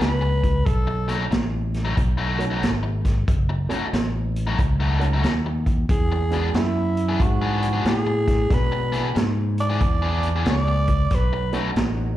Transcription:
0.00 C#2 B4, snare, closed hi-hat
0.21 muted overdriven electric guitar stroke
0.44 kick, closed hi-hat
0.66 B1 A4, kick, closed hi-hat
0.87 muted overdriven electric guitar stroke
1.08 B2 F#3 A3 D#4, snare, closed hi-hat
1.31 A1, muted overdriven electric guitar stroke, snare, closed hi-hat
1.74 snare, closed hi-hat
1.85 B2 F#3 A3 D#4
1.96 B1, muted overdriven electric guitar stroke, kick, closed hi-hat
2.18 B2 F#3 A3 D#4
2.38 A3 C#4 D#4 F#4, closed hi-hat
2.50 B2 F#3 A3 D#4
2.63 G#1, snare, closed hi-hat
2.83 muted overdriven electric guitar stroke
3.05 kick, snare, closed hi-hat
3.28 F#1, kick, closed hi-hat
3.49 muted overdriven electric guitar stroke
3.69 B2 F#3 A3 C#4 D#4 F#4, muted fingered electric bass stroke, closed hi-hat
3.93 A1, muted overdriven electric guitar stroke, snare, closed hi-hat
4.36 closed hi-hat
4.47 B2 F#3 A3 D#4
4.59 C#2, muted overdriven electric guitar stroke, kick, closed hi-hat
4.80 B2 F#3 A3 D#4
4.99 A3 C#4 D#4 F#4, closed hi-hat
5.13 B2 F#3 A3 D#4
5.24 D#2, snare, closed hi-hat
5.46 muted overdriven electric guitar stroke
5.66 kick, closed hi-hat
5.89 E2 G#4, kick, closed hi-hat
6.12 muted overdriven electric guitar stroke
6.31 E3 G#3 B3 D4 F#4 G#4, closed hi-hat
6.54 F#2 E4, muted overdriven electric guitar stroke, snare, closed hi-hat
6.97 closed hi-hat
7.09 E3 B3 D4 G#4
7.20 G#2 F#4, muted overdriven electric guitar stroke, kick, closed hi-hat
7.42 E3 B3 D4 G#4
7.62 closed hi-hat
7.73 E3 B3 D4 G#4
7.85 A2 G#4, snare, closed hi-hat
8.07 muted overdriven electric guitar stroke
8.28 kick, snare, closed hi-hat
8.49 B2 G#3 B3 D4 F#4, kick, snare, closed hi-hat
8.53 B4
8.72 muted overdriven electric guitar stroke
8.92 E3 B3 D4 G#4, snare, closed hi-hat
9.15 G#2, muted overdriven electric guitar stroke, snare, closed hi-hat
9.58 D5, closed hi-hat
9.70 E3 B3 D4 G#4
9.81 E2, muted overdriven electric guitar stroke, kick, closed hi-hat
10.02 E3 B3 D4 G#4
10.23 closed hi-hat
10.36 E3 B3 D4 G#4
10.45 C#2 G#3 B3 D4 G#4, snare, closed hi-hat
10.50 D5
10.68 muted overdriven electric guitar stroke
10.88 kick, closed hi-hat
11.10 B1 B4, kick, snare, closed hi-hat
11.33 muted overdriven electric guitar stroke
11.53 B2 F#3 A3 C#4 D#4 F#4, closed hi-hat
11.76 A1, muted overdriven electric guitar stroke, snare, closed hi-hat

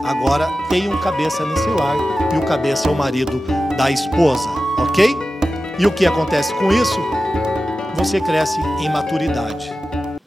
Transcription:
Already playing: D3 E4 A4
0.04 B4 A5
0.25 E3 B5, djembe slap, djembe tone, djembe bass
0.48 G5
0.59 E5, djembe slap
0.70 F#5, djembe slap, djembe tone
0.80 E5, djembe slap
0.90 B3 D5 C#6, djembe bass
1.02 C#5
1.12 B4 B5
1.24 C#5, djembe slap
1.33 D5 D6, djembe slap
1.45 C#5
1.53 A2 B4 C#6, djembe tone, djembe bass
1.67 A4
1.74 B4 B5
1.78 djembe slap
1.88 A4, djembe slap
1.99 G4, djembe tone
2.10 F#4
2.17 A2 G4 A5, djembe bass
2.31 A4, djembe slap
2.39 G4 E5, djembe tone
2.53 F#4
2.64 E4
2.74 D4
2.85 G2, djembe slap, djembe tone, djembe bass
3.17 djembe slap
3.27 D5, djembe slap, djembe tone
3.38 djembe slap
3.48 D3 G5, djembe bass
3.70 E5 F#5, djembe tone
3.81 djembe slap
3.91 G5, djembe slap
4.12 D3 A4 A5, djembe tone, djembe bass
4.34 B5, djembe slap
4.46 djembe slap
4.55 E4 C#6, djembe tone
4.78 D3, djembe bass
4.89 djembe slap
4.99 djembe tone
5.20 B4
5.42 E3 G5, djembe slap, djembe tone, djembe bass
5.53 F#5, djembe slap
5.64 E5
5.74 D5, djembe slap
5.84 C#5, djembe slap, djembe tone
5.95 D5, djembe slap
6.05 B3 E5 B5, djembe bass
6.17 D5
6.28 C#5 A5, djembe tone
6.38 B4, djembe slap
6.49 A4 B5
6.60 B4, djembe slap
6.70 A2 C#5 C#6, djembe tone, djembe bass
6.81 B4, djembe slap
6.92 A4 B5, djembe slap
7.03 G4
7.12 F#4 A5, djembe tone
7.25 G4
7.34 A2 A4, djembe bass
7.45 G4, djembe slap
7.56 F#4, djembe tone
7.68 E4
7.78 D4
7.89 E4
7.99 G2 G5, djembe slap, djembe bass
8.20 A5, djembe tone
8.41 djembe slap
8.52 djembe slap
8.62 D3 B5, djembe slap, djembe bass
8.74 djembe tone
8.84 G5
8.96 djembe slap
9.07 C#5
9.27 D3 F#5, djembe tone, djembe bass
9.37 F#5, djembe slap
9.43 F#5
9.50 F#5, djembe slap
9.59 F#5, djembe slap
9.66 F#5
9.71 A4 F#5
9.82 F#5, djembe slap, djembe tone
9.89 D3 F#5
9.94 F#5, djembe bass
10.03 F#5, djembe slap

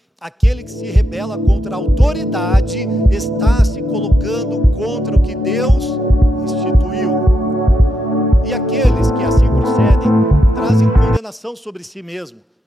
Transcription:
0.43 A3 D4 E4 B4, kick
0.69 open hi-hat
0.96 kick
1.21 open hi-hat
1.47 kick
1.75 open hi-hat
1.88 kick
2.00 kick
2.27 open hi-hat
2.54 kick
2.80 open hi-hat
3.06 kick
3.32 open hi-hat
3.46 kick
3.59 kick
3.85 open hi-hat
4.12 kick
4.37 open hi-hat
4.64 A3 F#4 C#5, kick
4.90 open hi-hat
5.16 kick
5.43 open hi-hat
5.69 kick
5.95 open hi-hat
6.10 kick
6.22 kick
6.49 open hi-hat
6.75 kick
7.00 open hi-hat
7.27 kick
7.53 open hi-hat
7.68 kick
7.80 kick
8.06 open hi-hat
8.33 kick
8.58 open hi-hat
8.84 A1 B3 C4 E4 A4 B4, kick
8.99 A1
9.11 open hi-hat
9.25 A1 B3 C4 E4 A4
9.37 A1, kick
9.52 C2
9.63 B3 C4 E4 A4, open hi-hat
9.78 A2
9.90 A2, kick
10.04 A2 B3 C4 E4 A4
10.16 open hi-hat
10.31 D2, kick
10.43 kick
10.56 B3 C4 E4 A4
10.69 A2, open hi-hat
10.95 A1 B3 C4 E4 A4, kick
11.10 A1

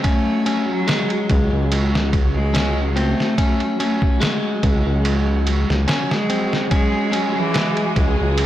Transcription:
Already playing: F#3 F#4
0.03 A3 C#4, kick, ride
0.46 C#4, ride
0.69 F#3
0.87 G#3, snare, ride
1.10 ride
1.29 C#2, kick, ride
1.53 C#2
1.72 ride
1.95 snare
2.13 kick, ride
2.35 G#3
2.54 C#4, snare, ride
2.96 A3 C4, ride
3.20 snare
3.38 C#4, kick, ride
3.60 ride
3.80 A3 C#4, ride
4.02 kick
4.20 G#3, snare, ride
4.63 C#2, kick, ride
4.86 C#2
5.05 C#2, ride
5.47 ride
5.69 C#2, snare
5.88 C#4, snare, ride
6.11 G#3, snare
6.30 C4, ride
6.53 snare
6.71 G#3 C#4 G#4, kick, ride
7.12 C#4, ride
7.36 E3
7.54 G#3, snare, ride
7.77 ride
7.96 C#2, kick, ride
8.20 C#2
8.38 ride

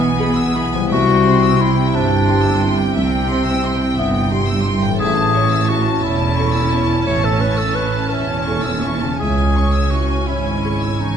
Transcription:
Already playing: B1 E2 B2 G#3 B3 E4 B4 E5 G#5
0.00 G#5
0.19 G#4 B5
0.36 E6
0.54 E4 B5
0.73 C3 G#5
0.78 G3
0.83 E4
0.87 E5
0.92 C2 C3 F#4 G5
1.09 G5
1.26 C5 C6
1.43 E6
1.59 E4 C6
1.76 G5
1.92 G1 G2 D4 C5 E5
2.10 G5
2.28 G4 C6
2.43 E6
2.60 E4 C6
2.77 G5
2.95 C2 C3 C4 E5
3.11 G5
3.30 C5 C6
3.47 E6
3.64 E4 C6
3.81 G5
3.97 G1 G2 B3 E5
4.15 G5
4.31 G4 C6
4.48 E6
4.65 E4 C6
4.81 A2 G5
4.86 C#4
4.90 E3
4.95 A1 C#5
5.00 A1 A2 C#4 G#4 E5 A5
5.17 A5
5.35 C#5 C#6
5.51 E6
5.66 E4 F#4 C#6
5.84 A5
6.02 E1 E2 E4 C#5 E5
6.19 A5
6.37 A4 C#6
6.54 E6
6.72 E4 C#6
6.88 A5
7.05 A1 A2 C#5 E5
7.23 A4 A5
7.41 B4 C#5 C#6
7.58 A4 E6
7.75 E4 B4 C#6
7.93 A5
8.10 E1 E2 C#4 C#5 E5
8.28 A5
8.47 A4 C#6
8.64 E6
8.83 E4 C#6
9.02 C#3 A5
9.07 C#4
9.16 G#4 G#5
9.21 C#2 C#4 E5 G#5
9.38 G#5
9.56 C#5 C#6
9.73 E6
9.91 E4 F#4 C#6
10.10 G#5
10.27 G#1 G#2 E4 C#5 E5
10.46 G#5
10.65 G#4 C#6
10.82 E6
11.01 E3 D#4 C#6

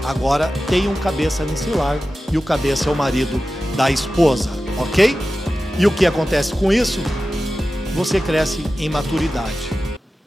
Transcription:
Already playing: C2 C4 G4 A#4 D#5
0.02 closed hi-hat, tambourine
0.15 C2, kick, closed hi-hat, high tom, tambourine
0.28 closed hi-hat, tambourine
0.42 C2 G4 A#4, closed hi-hat
0.55 G4 A#4, closed hi-hat, high tom, tambourine
0.68 C2 D#4 G4, kick, snare, clap, closed hi-hat, tambourine
0.82 snare, closed hi-hat, tambourine
0.95 C2 G4 A#4, closed hi-hat
1.09 closed hi-hat, tambourine
1.22 G1, kick, closed hi-hat, tambourine
1.35 closed hi-hat, tambourine
1.48 G1, closed hi-hat
1.61 closed hi-hat, high tom, tambourine
1.74 G1, kick, snare, clap, closed hi-hat, tambourine
1.88 closed hi-hat, tambourine
2.01 G1, closed hi-hat
2.15 closed hi-hat, tambourine
2.28 G#1 G#3 D#4 F4 C5, kick, closed hi-hat, tambourine
2.41 closed hi-hat, tambourine
2.54 G#1 G4 A#4, open hi-hat
2.68 G4 A#4, closed hi-hat, tambourine
2.81 G#1 G#4 C5, kick, snare, clap, closed hi-hat
2.94 closed hi-hat, tambourine
3.08 G#1, open hi-hat
3.20 closed hi-hat, tambourine
3.34 G#1 F4 A#4, kick, closed hi-hat, tambourine
3.47 closed hi-hat, tambourine
3.61 G#1, open hi-hat
3.74 F4 G#4, closed hi-hat, high tom, tambourine
3.87 G#1 F4 G#4, kick, snare, clap, closed hi-hat, tambourine
4.00 closed hi-hat, high tom, tambourine
4.14 G#1, open hi-hat
4.27 closed hi-hat, tambourine
4.40 G#1, kick, closed hi-hat, high tom, tambourine
4.53 closed hi-hat, tambourine
4.67 G#1 G4 A#4, open hi-hat
4.80 G4 A#4, closed hi-hat, high tom, tambourine
4.93 G#1 G#4 C5, kick, snare, clap, closed hi-hat
5.07 closed hi-hat, tambourine
5.20 G#1, open hi-hat
5.33 closed hi-hat, tambourine
5.46 D#2 C5 D#5, kick, closed hi-hat, tambourine
5.59 closed hi-hat, tambourine
5.73 D#2, open hi-hat
5.86 A#4 D5, closed hi-hat, high tom, tambourine
5.99 G#1 C5 D#5, kick, snare, clap, closed hi-hat
6.13 closed hi-hat, tambourine
6.26 G#1, open hi-hat
6.40 closed hi-hat, tambourine
6.52 F1 G#3 C4, kick, closed hi-hat, tambourine
6.66 closed hi-hat, tambourine
6.79 F1 G#4 C5, open hi-hat
6.93 G#4 C5, closed hi-hat, tambourine
7.06 F1 G#4 D5, kick, snare, clap, closed hi-hat, tambourine
7.19 closed hi-hat, tambourine
7.32 F1, open hi-hat
7.45 closed hi-hat, tambourine
7.59 F1 G#4 C5, kick, closed hi-hat, tambourine
7.72 closed hi-hat, tambourine
7.85 F1, open hi-hat
7.98 F4 G#4, closed hi-hat, high tom, tambourine
8.11 F1 F4 G#4, kick, snare, clap, closed hi-hat, tambourine
8.25 closed hi-hat, high tom, tambourine
8.38 F1, open hi-hat
8.52 closed hi-hat, tambourine
8.64 F1, kick, closed hi-hat, high tom, tambourine
8.77 closed hi-hat, tambourine
8.92 F1 G4 A#4, open hi-hat
9.04 G4 A#4, closed hi-hat, high tom, tambourine
9.18 F1, kick, snare, clap, closed hi-hat, tambourine
9.31 closed hi-hat, tambourine
9.45 F1 G#4 C5, open hi-hat
9.58 closed hi-hat, tambourine
9.71 C2, kick, closed hi-hat, high tom, tambourine
9.85 closed hi-hat, high tom, tambourine

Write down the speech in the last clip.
Agora tem um cabeça nesse lar e o cabeça é o marido da esposa, ok? E o que acontece com isso? Você cresce em maturidade.